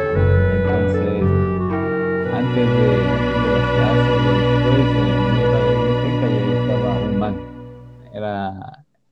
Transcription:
0.00 0.17 E3 medium
0.00 0.17 C#4 soft
0.00 0.18 G4 soft
0.00 0.17 A4 medium
0.15 0.56 F#1 medium
0.15 1.18 F#2 medium
0.15 0.56 F#2 medium
0.15 0.93 B4 medium
0.41 0.91 B3 soft
0.67 1.21 D4 soft
0.67 1.06 D4 soft
0.67 1.06 F#5 soft
0.67 1.06 B5 soft
0.93 1.21 B3 soft
0.93 1.05 A4 medium
1.19 1.61 F#1 medium
1.19 2.27 F#2 soft
1.19 1.61 F#2 soft
1.19 1.58 G4 medium
1.45 1.97 C#4 soft
1.59 1.71 F#4 soft
1.71 2.27 E4 soft
1.71 2.12 E4 soft
1.71 2.24 A#4 medium
1.71 2.11 G5 soft
1.71 2.12 C#6 soft
1.99 2.27 C#4 soft
2.24 6.97 B1 soft
2.24 6.97 B2 soft
2.24 6.98 B2 soft
2.24 6.97 D4 soft
2.24 6.96 B4 soft
2.24 6.97 B4 medium
2.24 6.97 B5 soft
2.32 7.04 B3 soft
2.39 7.11 D4 soft
2.45 7.18 F#4 soft
2.53 7.25 D5 soft

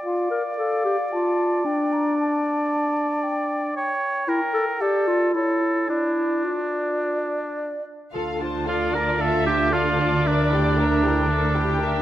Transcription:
0.00 0.29 F4 soft
0.00 3.72 D5 soft
0.05 0.58 F5 soft
0.31 0.43 A#4 soft
0.58 0.84 A4 soft
0.58 1.14 F5 soft
0.85 0.97 G4 soft
1.12 1.64 F4 soft
1.12 1.67 A5 soft
1.65 3.71 D4 soft
1.65 1.94 G5 soft
1.93 2.18 A#5 soft
2.19 3.25 A5 soft
3.23 3.75 G5 soft
3.75 4.30 C#5 soft
3.75 4.24 G5 soft
4.27 4.40 E4 soft
4.27 4.83 A#4 soft
4.27 4.83 G5 soft
4.54 4.66 A4 medium
4.81 5.09 G4 medium
4.81 5.34 A4 soft
4.81 5.34 D5 soft
5.07 5.36 F4 soft
5.34 5.88 E4 medium
5.34 5.91 A4 soft
5.34 5.92 C#5 soft
5.89 7.86 D4 soft
5.89 6.46 E4 soft
5.89 6.45 D5 soft
6.45 7.57 F4 soft
6.45 7.83 D5 soft
8.13 12.02 D2 soft
8.13 12.02 D3 soft
8.13 8.38 F4 soft
8.13 8.38 A4 soft
8.13 8.22 A4 soft
8.13 8.38 F5 soft
8.40 8.67 D4 soft
8.40 8.66 F4 soft
8.40 8.67 C5 soft
8.40 8.67 A5 soft
8.67 8.93 F4 soft
8.67 8.96 F4 soft
8.67 8.94 A4 soft
8.67 9.21 D5 soft
8.67 8.94 F5 soft
8.94 9.21 D4 soft
8.94 9.20 F4 soft
8.94 9.23 A#4 medium
8.94 9.21 A5 soft
9.21 9.45 F4 soft
9.21 9.45 A4 soft
9.21 9.46 A4 soft
9.21 9.74 E5 soft
9.21 9.45 F5 soft
9.46 9.73 D4 soft
9.46 9.72 F4 soft
9.46 9.75 G4 soft
9.46 9.74 A5 soft
9.73 9.98 F4 soft
9.73 10.28 F4 soft
9.73 10.00 A4 soft
9.73 10.77 D5 soft
9.73 10.00 F5 soft
9.99 10.25 D4 soft
9.99 10.26 F4 soft
9.99 10.26 A5 soft
10.26 10.50 D4 soft
10.26 12.02 D4 soft
10.26 10.50 A#4 soft
10.26 10.51 E5 soft
10.52 10.78 E4 soft
10.52 10.78 G4 soft
10.52 10.79 G5 soft
10.78 11.04 D4 soft
10.78 11.04 A#4 soft
10.78 11.31 A#4 soft
10.78 11.04 E5 soft
11.04 11.30 E4 soft
11.04 11.30 G4 soft
11.04 11.30 G5 soft
11.30 11.54 D4 soft
11.30 11.56 A4 soft
11.30 11.54 A#4 soft
11.30 11.54 E5 soft
11.55 11.82 E4 soft
11.55 11.82 G4 soft
11.55 12.02 G4 soft
11.55 11.82 G5 soft
11.81 12.02 D4 soft
11.81 12.02 A#4 soft
11.81 12.02 E5 soft

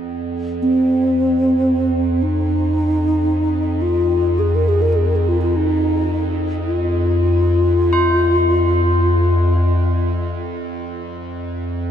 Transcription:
0.00 11.90 F2 medium
0.62 2.24 C4 medium
2.23 3.83 D#4 medium
3.82 4.41 F4 medium
4.39 4.57 G#4 medium
4.55 4.70 A#4 medium
4.68 4.83 G#4 medium
4.82 4.94 A#4 medium
4.93 5.08 G#4 medium
5.06 5.17 A#4 medium
5.16 5.25 G#4 medium
5.25 5.40 F4 medium
5.25 5.30 G#4 medium
5.42 5.58 F4 medium
5.56 6.36 D#4 medium
6.63 10.11 F4 medium
7.93 11.90 C5 medium

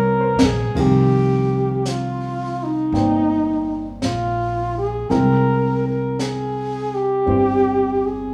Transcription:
0.00 0.37 C2 medium
0.00 0.73 E3 medium
0.00 0.74 C4 soft
0.00 0.76 C#4 medium
0.00 0.78 E4 medium
0.00 0.47 A#4 medium
0.00 0.74 A#4 medium
0.00 0.55 C#5 soft
0.21 0.99 C5 soft
0.39 0.74 A#1 medium
0.39 snare loud
0.45 0.81 G#4 medium
0.75 2.89 C2 medium
0.75 5.10 D#3 soft
0.75 5.10 F3 soft
0.75 5.09 C4 soft
0.75 5.10 F4 soft
0.75 5.10 A#4 soft
0.75 brush sweep soft
0.75 kick medium
0.75 ride medium
0.80 1.90 G4 medium
1.85 2.65 F4 medium
1.85 brush sweep soft
1.85 snare soft
1.85 hi-hat pedal medium
2.63 3.87 D#4 medium
2.92 3.97 G1 medium
2.92 5.10 A#3 soft
2.92 5.10 D5 soft
2.92 5.09 G5 soft
2.92 brush sweep soft
2.92 snare soft
2.96 5.11 C5 soft
4.02 5.07 A#1 medium
4.02 4.74 F4 medium
4.02 brush sweep soft
4.02 snare soft
4.02 hi-hat pedal soft
4.78 5.11 G#4 medium
5.10 7.22 C2 medium
5.10 8.33 G#3 soft
5.10 7.24 C4 soft
5.10 7.27 E4 soft
5.10 5.84 A#4 medium
5.10 8.33 A#4 soft
5.10 8.33 G5 soft
5.10 brush sweep soft
5.10 snare soft
5.88 6.23 A#4 medium
6.19 6.97 G#4 medium
6.19 brush sweep soft
6.19 snare soft
6.19 hi-hat pedal soft
6.95 8.07 G4 medium
7.26 8.33 G1 medium
7.26 8.33 C4 soft
7.26 8.33 D4 soft
7.26 8.33 E4 soft
7.26 8.33 C5 soft
7.26 brush sweep soft
8.05 8.33 G#4 medium

